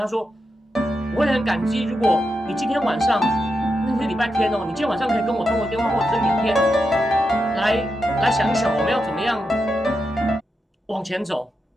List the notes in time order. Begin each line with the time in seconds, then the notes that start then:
Already playing: D2 F3 A3 D4
0.75 D2 D5
1.19 A2
1.62 A3
2.04 F4 G5
2.46 D4
2.82 A3 F5
3.01 G5
3.22 D2 A5
3.63 A2
3.99 A3
4.35 F4 G5
4.74 D4
5.09 A3 F5
5.46 C#2 E5
5.79 F5
5.85 C#3
5.89 G5
6.01 A5
6.08 A#5
6.15 A5
6.21 A3 G5
6.29 F5
6.38 E5
6.48 D5
6.55 E4 C#5
6.73 D5
6.92 G4 E5
7.11 G5
7.29 A3 F5
7.68 C#2 E5
8.02 F5
8.08 C#3
8.17 G5
8.27 A5
8.37 G5
8.44 A3 F5
8.55 E5
8.65 D5
8.79 E4 C#5
9.16 G4
9.50 A3 E5
9.68 C#5
9.85 D2 D5
10.17 F5
10.21 A2
10.29 E5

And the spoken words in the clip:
他说我会很感激，如果你今天晚上那是礼拜天哦，你今天晚上可以跟我通个电话，或者是明天来来想一想，我们要怎么样往前走。